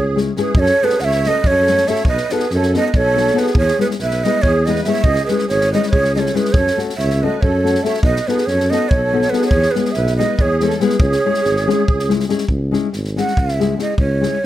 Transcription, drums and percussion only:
0.18 snare
0.37 snare
0.55 kick
0.66 snare
0.90 snare
1.00 snare
1.12 snare
1.24 snare
1.44 kick
1.67 snare
1.77 snare
1.87 snare
1.96 snare
2.05 kick
2.17 snare
2.30 snare
2.40 snare
2.50 snare
2.62 snare
2.74 snare
2.94 kick
3.17 snare
3.27 snare
3.38 snare
3.47 snare
3.55 kick
3.68 snare
3.80 snare
3.91 snare
3.99 snare
4.11 snare
4.24 snare
4.43 kick
4.66 snare
4.76 snare
4.84 snare
4.94 snare
5.04 kick
5.16 snare
5.28 snare
5.39 snare
5.49 snare
5.61 snare
5.73 snare
5.83 snare
5.93 kick
6.04 snare
6.16 snare
6.26 snare
6.35 snare
6.45 snare
6.54 kick
6.67 snare
6.79 snare
6.90 snare
6.99 snare
7.10 snare
7.42 kick
7.66 snare
7.75 snare
7.85 snare
7.94 snare
8.03 kick
8.16 snare
8.28 snare
8.38 snare
8.48 snare
8.60 snare
8.72 snare
8.91 kick
9.22 snare
9.33 snare
9.42 snare
9.51 kick
9.63 snare
9.75 snare
9.85 snare
9.94 snare
10.07 snare
10.20 snare
10.39 kick
10.60 snare
10.70 snare
10.80 snare
10.90 snare
11.00 kick
11.12 snare
11.34 snare
11.45 snare
11.57 snare
11.70 snare
11.88 kick
11.99 snare
12.10 snare
12.20 snare
12.29 snare
12.38 snare
12.48 kick
12.73 snare
12.93 snare
13.05 snare
13.18 snare
13.28 snare
13.37 kick
13.48 snare
13.60 snare
13.79 snare
13.98 kick
14.23 snare

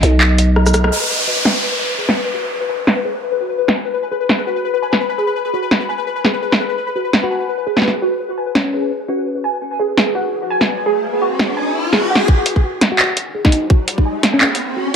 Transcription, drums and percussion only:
0.03 closed hi-hat
0.21 clap
0.38 closed hi-hat
0.56 cross-stick
0.66 cross-stick, shaker
0.74 cross-stick, closed hi-hat, shaker
0.84 cross-stick
1.45 snare
2.09 snare
2.87 snare
3.68 snare
4.29 snare
4.93 snare
5.71 snare
6.25 snare
6.52 snare
7.13 snare
7.77 snare
7.82 snare
7.88 snare
8.55 snare
9.97 snare
10.61 snare
11.39 snare
11.93 snare
12.15 snare
12.28 kick
12.46 closed hi-hat
12.56 kick
12.81 snare, closed hi-hat
12.99 clap
13.17 closed hi-hat
13.45 kick, snare
13.52 closed hi-hat
13.70 kick
13.88 closed hi-hat
13.98 kick
14.23 snare, closed hi-hat
14.41 clap
14.55 closed hi-hat

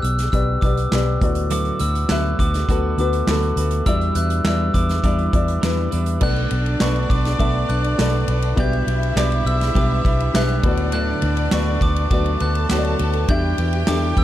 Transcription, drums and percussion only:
0.04 closed hi-hat
0.19 snare, closed hi-hat
0.33 kick, closed hi-hat
0.62 kick, closed hi-hat
0.77 closed hi-hat
0.92 snare, clap
1.21 kick, closed hi-hat
1.35 closed hi-hat
1.50 closed hi-hat
1.65 closed hi-hat
1.79 closed hi-hat
1.95 closed hi-hat
2.09 snare, clap
2.39 kick, closed hi-hat
2.54 snare, closed hi-hat
2.69 kick, closed hi-hat
2.98 closed hi-hat
3.13 closed hi-hat
3.27 snare, clap
3.42 closed hi-hat
3.57 closed hi-hat
3.71 closed hi-hat
3.86 kick, closed hi-hat
4.01 closed hi-hat
4.15 closed hi-hat
4.30 closed hi-hat
4.44 snare, clap
4.74 kick, closed hi-hat
4.89 snare, closed hi-hat
5.04 kick, closed hi-hat
5.18 closed hi-hat
5.33 kick, closed hi-hat
5.48 closed hi-hat
5.63 snare, clap
5.92 closed hi-hat
6.06 closed hi-hat
6.21 kick, crash
6.36 ride
6.51 ride
6.66 ride
6.80 snare, clap, ride
6.96 ride
7.10 kick, ride
7.25 snare, ride
7.40 kick, ride
7.69 ride
7.84 ride
7.99 snare, clap, ride
8.28 ride
8.42 ride
8.57 kick, ride
8.73 ride
8.88 ride
9.03 ride
9.17 snare, clap, ride
9.32 ride
9.47 ride
9.61 snare, ride
9.75 kick, ride
10.05 kick, ride
10.20 ride
10.35 snare, clap, ride
10.49 ride
10.63 kick, ride
10.77 ride
10.92 ride
11.22 ride
11.37 ride
11.51 snare, clap, ride
11.81 kick, ride
11.96 ride
12.11 kick, ride
12.26 ride
12.40 ride
12.55 ride
12.69 snare, clap, ride
12.84 ride
12.99 ride
13.13 ride
13.28 kick, ride
13.58 ride
13.73 ride
13.87 snare, clap, ride
14.17 kick, ride

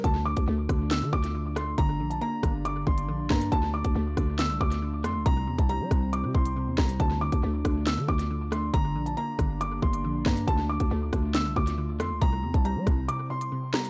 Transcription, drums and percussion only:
0.04 kick, closed hi-hat
0.37 kick, closed hi-hat
0.69 kick, cross-stick, closed hi-hat
0.91 snare, closed hi-hat
1.13 kick
1.24 closed hi-hat
1.56 cross-stick, closed hi-hat
1.78 kick, closed hi-hat
2.11 closed hi-hat
2.22 closed hi-hat
2.43 kick, cross-stick, closed hi-hat
2.65 closed hi-hat
2.87 kick
2.98 closed hi-hat
3.30 kick, cross-stick, snare
3.41 closed hi-hat
3.52 kick, closed hi-hat
3.84 kick, closed hi-hat
4.17 kick, cross-stick, closed hi-hat
4.39 snare, closed hi-hat
4.61 kick
4.72 closed hi-hat
5.04 cross-stick, closed hi-hat
5.26 kick, closed hi-hat
5.58 kick, closed hi-hat
5.69 closed hi-hat
5.91 kick, cross-stick, closed hi-hat
6.13 closed hi-hat
6.35 kick
6.45 closed hi-hat
6.78 kick, cross-stick, snare
6.89 closed hi-hat
7.00 kick, closed hi-hat
7.32 kick, closed hi-hat
7.65 kick, cross-stick, closed hi-hat
7.87 snare, closed hi-hat
8.08 kick
8.19 closed hi-hat
8.52 cross-stick, closed hi-hat
8.74 kick, closed hi-hat
9.06 closed hi-hat
9.17 closed hi-hat
9.39 kick, cross-stick, closed hi-hat
9.61 closed hi-hat
9.82 kick
9.93 closed hi-hat
10.26 kick, cross-stick, snare
10.37 closed hi-hat
10.48 kick, closed hi-hat
10.80 kick, closed hi-hat
11.13 kick, cross-stick, closed hi-hat
11.35 snare, closed hi-hat
11.56 kick
11.67 closed hi-hat
12.00 cross-stick, closed hi-hat
12.22 kick, closed hi-hat
12.54 kick, closed hi-hat
12.65 closed hi-hat
12.87 kick, cross-stick, closed hi-hat
13.09 closed hi-hat
13.41 closed hi-hat
13.74 cross-stick, snare
13.85 closed hi-hat

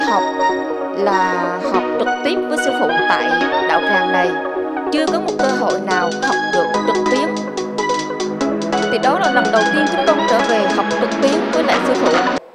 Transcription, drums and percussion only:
5.07 closed hi-hat
5.28 closed hi-hat
5.39 closed hi-hat
5.44 closed hi-hat
5.49 closed hi-hat
5.70 closed hi-hat
5.91 closed hi-hat
6.12 closed hi-hat
6.23 closed hi-hat
6.27 closed hi-hat
6.32 closed hi-hat
6.53 closed hi-hat
6.74 closed hi-hat
6.95 closed hi-hat
7.06 closed hi-hat
7.11 closed hi-hat
7.16 closed hi-hat
7.37 closed hi-hat
7.57 closed hi-hat
7.78 closed hi-hat
7.89 closed hi-hat
7.94 closed hi-hat
7.99 closed hi-hat
8.20 closed hi-hat
8.41 closed hi-hat
8.62 closed hi-hat
8.72 closed hi-hat
8.77 closed hi-hat
8.82 closed hi-hat
9.03 closed hi-hat
9.24 closed hi-hat
9.45 closed hi-hat
9.56 closed hi-hat
9.61 closed hi-hat
9.66 closed hi-hat
9.87 closed hi-hat
10.07 closed hi-hat
10.28 closed hi-hat
10.39 closed hi-hat
10.44 closed hi-hat
10.49 closed hi-hat
10.70 closed hi-hat
10.91 closed hi-hat
11.12 closed hi-hat
11.22 closed hi-hat
11.27 closed hi-hat
11.32 closed hi-hat
11.53 closed hi-hat
11.74 clap, closed hi-hat
11.95 closed hi-hat
12.06 closed hi-hat
12.11 closed hi-hat
12.16 clap, closed hi-hat
12.27 high woodblock

